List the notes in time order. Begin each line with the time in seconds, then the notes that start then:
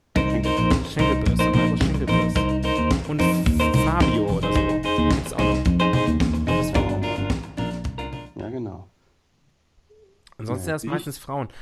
0.16 C2 D#4 A#4 C5, kick, closed hi-hat, muted conga
0.30 muted clean electric guitar stroke, closed hi-hat
0.43 D#4 A#4 C5, open hi-hat
0.57 A#1 D#4 A#4 C5, closed hi-hat
0.70 kick, snare, closed hi-hat, high conga
0.85 muted clean electric guitar stroke, closed hi-hat
0.99 C2 D#4 A#4 C5, open hi-hat, muted conga
1.12 closed hi-hat
1.26 A#1, muted clean electric guitar stroke, kick, closed hi-hat
1.39 D#4 A#4 C5, closed hi-hat
1.53 A#1 D#4 A#4 C5, open hi-hat, low conga
1.66 muted clean electric guitar stroke, closed hi-hat
1.80 C2, muted clean electric guitar stroke, kick, snare, closed hi-hat, high conga
1.94 muted clean electric guitar stroke, closed hi-hat
2.08 A#1 D#4 A#4 C5, open hi-hat, high conga
2.22 muted clean electric guitar stroke, closed hi-hat
2.35 C2 D#4 A#4 C5, kick, closed hi-hat, muted conga
2.49 muted clean electric guitar stroke, closed hi-hat
2.63 D#4 A#4 C5, open hi-hat, muted conga
2.75 D#2 D#4 A#4 C5, closed hi-hat
2.90 muted clean electric guitar stroke, kick, snare, closed hi-hat, high conga
3.04 muted clean electric guitar stroke, closed hi-hat
3.19 F2 D#4 A#4 C5, open hi-hat, muted conga
3.32 muted clean electric guitar stroke, snare, closed hi-hat
3.46 D#2, muted clean electric guitar stroke, kick, closed hi-hat
3.60 D#4 A#4 C5, closed hi-hat
3.73 C2 D#4 A#4 C5, open hi-hat, low conga
3.87 muted clean electric guitar stroke, closed hi-hat
4.00 D#4 A#4 C5, kick, snare, closed hi-hat, high conga
4.14 muted clean electric guitar stroke, closed hi-hat
4.28 F1, muted clean electric guitar stroke, open hi-hat, high conga
4.42 D#4 G#4 C5, closed hi-hat
4.55 D#4 G#4 C5, kick, closed hi-hat, muted conga
4.69 muted clean electric guitar stroke, closed hi-hat
4.83 D#4 G#4 C5, open hi-hat
4.96 D#2 D#4 G#4 C5, closed hi-hat
5.11 muted clean electric guitar stroke, kick, snare, closed hi-hat, high conga
5.24 muted clean electric guitar stroke, closed hi-hat
5.38 C2 D#4 G#4 C5, open hi-hat, muted conga
5.52 muted clean electric guitar stroke, snare, closed hi-hat
5.65 F2, muted clean electric guitar stroke, kick, closed hi-hat
5.79 D#4 G#4 C5, closed hi-hat
5.93 D#4 G#4 C5, open hi-hat, low conga
6.06 D#2, muted clean electric guitar stroke, closed hi-hat
6.20 D#2, muted clean electric guitar stroke, kick, snare, closed hi-hat, high conga
6.34 muted clean electric guitar stroke, closed hi-hat
6.47 F1 D#4 G#4 C5, open hi-hat, high conga
6.61 muted clean electric guitar stroke, closed hi-hat
6.74 G1 D4 F4 A#4, kick, closed hi-hat, muted conga
6.89 muted clean electric guitar stroke, closed hi-hat
7.02 D4 F4 A#4, open hi-hat
7.16 G1 D4 F4, closed hi-hat
7.30 muted clean electric guitar stroke, kick, snare, closed hi-hat, high conga
7.43 muted clean electric guitar stroke, closed hi-hat
7.57 A#1 D4 F4 A#4, open hi-hat, muted conga
7.71 muted clean electric guitar stroke, snare, closed hi-hat
7.84 C2, muted clean electric guitar stroke, kick, closed hi-hat
7.98 D4 F4 A#4, closed hi-hat
8.12 A#1 D4 F4 A#4, open hi-hat, low conga
8.26 muted clean electric guitar stroke, closed hi-hat
8.39 D4 F4 A#4, kick, snare, high conga
8.53 muted clean electric guitar stroke, high tom
8.67 F1, muted clean electric guitar stroke, mid tom, high conga
8.80 D4 F4 A#4, floor tom